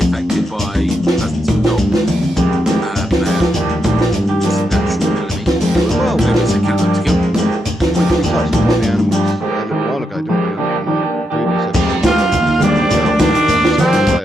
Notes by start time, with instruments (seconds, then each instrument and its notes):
0.00 fingered electric bass F2, clean electric guitar F3, kick, closed hi-hat, high conga, shekere
0.16 fingered electric bass F2, shekere
0.30 clean electric guitar D#3, closed hi-hat, high conga, shekere
0.46 shekere
0.59 clean electric guitar D3, closed hi-hat, high conga, shekere
0.74 fingered electric bass F2, clean electric guitar D#3, kick, closed hi-hat, shekere
0.89 clean electric guitar F3, closed hi-hat, high conga, shekere
1.03 fingered electric bass F2, snare, shekere
1.18 fingered electric bass D#2, clean electric guitar D3, closed hi-hat, high conga, shekere
1.33 high conga, shekere
1.48 fingered electric bass A#1, clean electric guitar D#3, kick, closed hi-hat, high conga, shekere
1.64 snare, closed hi-hat, shekere
1.77 fingered electric bass G2, kick, closed hi-hat, high conga, shekere
1.92 fingered electric bass D2, clean electric guitar D#3, snare, high conga, shekere
2.07 fingered electric bass D#2, clean electric guitar F3, open hi-hat, low conga, shekere
2.21 fingered electric bass F2, low conga, shekere
2.36 fingered electric bass F2, clean electric guitar D#3 F3 G#3 G4, muted clean electric guitar stroke, kick, closed hi-hat, high conga, shekere
2.51 fingered electric bass F2, shekere
2.66 clean electric guitar D#3 G#3 C4 G4, snare, closed hi-hat, high conga, shekere
2.82 shekere
2.96 clean electric guitar D3, closed hi-hat, high conga, shekere
3.11 fingered electric bass F2, clean electric guitar D#3, kick, snare, closed hi-hat, shekere
3.25 clean electric guitar D#3 F3 G#3 C4 G4, open hi-hat, shekere
3.40 fingered electric bass F3, kick, snare, closed hi-hat, shekere
3.54 fingered electric bass D#2, clean electric guitar D3 F3 A#3 D4 G4, closed hi-hat, high conga, shekere
3.69 high conga, shekere
3.83 fingered electric bass A#1, clean electric guitar D#3 F3 A#3 D4 G4, kick, closed hi-hat, high conga, shekere
3.98 snare, shekere
4.12 fingered electric bass G2, closed hi-hat, high conga, shekere
4.27 clean electric guitar D#3 G4, muted clean electric guitar stroke, shekere
4.41 clean electric guitar F3 A#3 D4, snare, closed hi-hat, shekere
4.56 closed hi-hat, shekere
4.71 fingered electric bass F2, clean electric guitar D#3 G3 G#3 C4 G4, kick, closed hi-hat, high conga, shekere
4.86 fingered electric bass F2, shekere
5.00 clean electric guitar D#3 G#3 C4 G4, closed hi-hat, high conga, shekere
5.16 shekere
5.30 clean electric guitar D3, closed hi-hat, high conga, shekere
5.46 fingered electric bass F2, clean electric guitar D#3, kick, snare, closed hi-hat, shekere
5.60 clean electric guitar D#3 F3 G#3 C4, open hi-hat, high conga, shekere
5.75 fingered electric bass F3, kick, snare, shekere
5.89 fingered electric bass D#2, clean electric guitar D3 F3 A#3 D4, muted clean electric guitar stroke, closed hi-hat, high conga, shekere
6.04 high conga, shekere
6.18 fingered electric bass A#1, clean electric guitar D#3 F3 A#3 D4 G4, kick, closed hi-hat, high conga, shekere
6.34 clean electric guitar A#3 D4 G4, snare, closed hi-hat, shekere
6.47 fingered electric bass G2, closed hi-hat, high conga, shekere
6.64 clean electric guitar D#3 D4 G4, muted clean electric guitar stroke, shekere
6.78 clean electric guitar F3 A#3 D4 G4, closed hi-hat, shekere
6.94 shekere
7.05 fingered electric bass F2, clean electric guitar D#3 F3 G#3 C4, muted clean electric guitar stroke, kick, closed hi-hat, high conga, shekere
7.21 fingered electric bass F2, shekere
7.34 clean electric guitar D#3 G#3 C4 G4, closed hi-hat, high conga, shekere
7.52 shekere
7.65 clean electric guitar D3, closed hi-hat, high conga, shekere
7.80 fingered electric bass F2, clean electric guitar D#3, kick, snare, closed hi-hat, shekere
7.94 clean electric guitar D#3 F3 G#3 C4 G4, snare, open hi-hat, shekere
8.10 fingered electric bass F3, kick, snare, closed hi-hat, shekere
8.23 fingered electric bass D#2, clean electric guitar D3 F3 A#3 D4 G4, closed hi-hat, high conga, shekere
8.38 high conga, shekere
8.52 fingered electric bass A#1, clean electric guitar D#3 F3 A#3 D4 G4, kick, closed hi-hat, high conga, shekere
8.69 snare, shekere
8.82 fingered electric bass G2, closed hi-hat, high conga, shekere
8.97 clean electric guitar D#3, high conga, shekere
9.11 clean electric guitar F3 D4 G4, muted clean electric guitar stroke, closed hi-hat, shekere
9.26 closed hi-hat, shekere
9.41 clean electric guitar D#3 G#3 C4 G4, muted clean electric guitar stroke
9.70 clean electric guitar D#3 G#3 C4 G4
9.99 clean electric guitar D3
10.15 clean electric guitar D#3
10.29 clean electric guitar D#3 F3 G#3 C4 G4
10.57 clean electric guitar D3 F3 A#3 D4 G4
10.86 clean electric guitar D#3 F3 D4 G4
11.02 clean electric guitar A#3 D4 G4
11.30 clean electric guitar D#3 A#3 D4 G4
11.45 clean electric guitar F3 A#3 D4 G4
11.74 fingered electric bass F2, clean electric guitar D#3 F3 G#3 C4 G4, kick, crash, high conga, shekere
11.89 shekere
12.03 clean electric guitar D#3 C4 G4, tenor saxophone F4, muted clean electric guitar stroke, kick, snare, closed hi-hat, high conga, shekere
12.08 trumpet F5
12.18 snare, closed hi-hat, shekere
12.32 fingered electric bass D#2, clean electric guitar D3, closed hi-hat, high conga, shekere
12.46 clean electric guitar D#3, low conga, shekere
12.60 clean electric guitar D#3 G3 G#3 C4 G4, tenor saxophone D4, trumpet D5, closed hi-hat, high conga, low conga, shekere
12.75 clean electric guitar G#3 C4 G4, shekere
12.90 fingered electric bass D#2, clean electric guitar D3 F3 A#3 D4 G4, snare, closed hi-hat, high conga, shekere
13.05 fingered electric bass D2, high conga, shekere
13.19 fingered electric bass D#3, clean electric guitar D#3 F3 A#3 D4 G4, tenor saxophone D4, trumpet D5, kick, snare, closed hi-hat, high conga, shekere
13.35 fingered electric bass D#3, clean electric guitar A#3 G4, muted clean electric guitar stroke, closed hi-hat, shekere
13.48 fingered electric bass D#2, closed hi-hat, high conga, shekere
13.64 clean electric guitar D#3, snare, shekere
13.78 clean electric guitar F3 A#3 D4 G4, tenor saxophone C4, trumpet C5, closed hi-hat, low conga, shekere
13.92 fingered electric bass G2, snare, closed hi-hat, shekere
14.06 fingered electric bass F2, clean electric guitar D#3 F3 G#3 C4 G4, kick, closed hi-hat, high conga, shekere